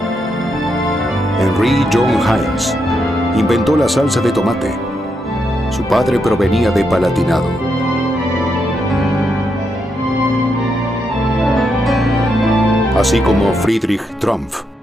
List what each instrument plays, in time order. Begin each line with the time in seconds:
Already playing: cello section F2, viola section F3 A3, clarinet A3, violin section A4 C5 F5, flute section C6
0.15 viola section A#3
0.34 viola section C4
0.52 double bass section F1, cello section F2, viola section D3 D4, clarinet D4, violin section A4 C5 A5, flute section C6
0.72 violin section F5
1.09 double bass section G1, cello section G2, viola section D3 B3, violin section B4 D5, flute section B5
1.28 violin section E5
1.48 violin section D5
1.67 double bass section G#1, cello section G#2, viola section E3 B3, violin section G#4 B4 B5, flute section E6
1.86 violin section G#5
2.24 double bass section A1, cello section A2, viola section E3 C4, clarinet C4, violin section A4 C5 E5
2.45 violin section F5
2.64 violin section E5
2.82 double bass section F1, cello section F2, viola section A3 C4, violin section D4 A4 A5, flute section D6
3.02 violin section F5
3.41 viola section A3 C4, violin section D4 A4 C5
3.82 violin section D5
4.01 double bass section G1, cello section G2, viola section G3 C4, violin section G4 C5 E5, flute section C6
4.64 viola section G3 D4, clarinet D4, violin section G4 B4, flute section B5
5.24 double bass section C2, cello section C2, french horn section A3, violin section G4 E5 A5
5.46 violin section G4 E5
5.65 violin section G4 E5
5.83 double bass section E1, cello section E2, french horn section G3, violin section G4 C5 G5, viola section B4
6.05 violin section G4 C5
6.23 french horn section G3, violin section G4 C5 G5
6.43 double bass section F1, cello section F2, timpani F2, french horn section F3, viola section A4, violin section A4 C5 F5
6.64 violin section A4 C5
6.84 violin section A4 C5
7.00 double bass section F1, cello section F2, french horn section C3, viola section G4, violin section A4 C5
7.21 viola section F4, violin section A4 C5
7.40 viola section A4, violin section A4 C5
7.59 double bass section E1, cello section E2, french horn section C4, viola section G4, violin section G4 C5 C6
7.79 viola section B4
7.99 viola section C5
8.17 double bass section F1, cello section F2, french horn section B3, violin section A4 D5 B5, viola section D5
8.55 french horn section A3, violin section A5
8.74 double bass section G1, cello section G2, french horn section G3, viola section B4, violin section B4 D5 G5
9.36 violin section D5
9.56 violin section E5
9.77 violin section F5
9.96 double bass section A#1, cello section A#2, french horn section C4, violin section G4 D5 C6
10.55 french horn section A#3, violin section G4 D5 A#5, viola section D5
10.85 violin section F4
10.94 french horn section A#3, violin section A#5
11.11 double bass section C2, cello section C3, french horn section A3, violin section E4 C5 A5, viola section E5
11.68 double bass section A#1, cello section A#2, french horn section G3, violin section E4 C5 G5, viola section D5
12.07 french horn section G3, violin section G5
12.27 double bass section A1, cello section A2, french horn section A3, violin section F4 C5 A5, viola section C5
12.47 viola section D5
12.66 viola section C5
12.85 double bass section C2, cello section C3, french horn section G3, violin section E4 A#4 G5, viola section A#4
13.25 french horn section E3, violin section E5
13.44 double bass section F1, cello section F2, timpani F2, french horn section F3, violin section F4 A4 F5, viola section A4
13.54 timpani F2
13.62 timpani F2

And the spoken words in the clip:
Henry John Heinz inventó la salsa de tomate. Su padre provenía de Palatinado. Así como Friedrich Trump,